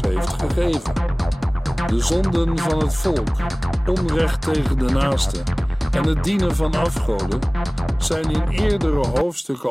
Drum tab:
HH |x-oxx-oxx-oxx-ox|x-oxx-oxx-oxx-ox|x-oxx-oxx-oxx-ox|x-oxx-oxx-oxx-ox|
T2 |----o----o----o-|---o----o----o--|--o----o----o---|o----o----o----o|
BD |o---o---o-o-o---|o-o-o---o---o---|o---o---o-o-o---|o-o-o---o---o---|

HH |x-oxx-oxx-oxx-ox|
T2 |----o----o----o-|
BD |o---o---o-o-o---|